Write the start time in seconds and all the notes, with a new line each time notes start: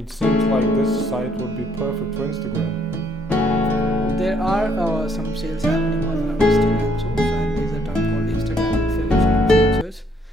0.21 E3 A3 C#4 E4 G#4
0.62 G#3
0.98 E3 A3 C#4
1.37 A3 C#4
1.77 G#3
2.16 C#4
2.53 E3 A3 C#4
2.91 F#2 C#3 E3
3.29 F#2 C#3 E3 A3 C#4 F#4
3.70 A3
4.07 F#2 C#3 E3
4.46 F#2 C#3 E3 C#4
4.86 A3
5.25 C#4
5.62 F#2 C#3 E3 E4
6.00 F#2 C#3 E3 A3
6.18 D4
6.39 A1 E3 A3 C#4 E4 G#4
6.78 G#3 A3 C#4
7.17 E2 E3 A3 C#4 G#4
7.55 D2 A3 C#4
7.95 A2 E3 E4
8.32 A1 A3 C#4
8.57 E4
8.71 A1 G#3 A3 C#4 E4
9.10 F#1 F#2 E3 F#3 A3 C#4 F#4
9.49 F#1 E3 A4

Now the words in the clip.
it seems like this site would be perfect for Instagram. There are uh, some sales happening also on Instagram too. So and there's a term called Instagram influence influencers.